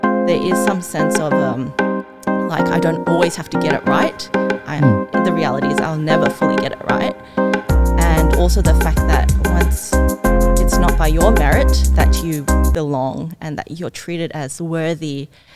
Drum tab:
HH |----------------|----------------|----------------|--x---x---x---x-|
SH |----------------|----------------|----------------|xxxxxxxxxxxxxxxx|
SD |----r--r---r----|----r--r-r-rr---|----r--r-r-r---r|----r--r-r-rr---|
BD |----------------|----------------|----------------|o-----o-o-o-----|

HH |--x---x---x---x-|
SH |xxxxxxxxxxxxxxxx|
SD |----r--r---r----|
BD |--------o--o----|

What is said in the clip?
there is some sense of um, like I don't always have to get it right. I, hmm. The reality is I'll never fully get it right. And also the fact that once it's not by your merit that you belong and that you're treated as worthy,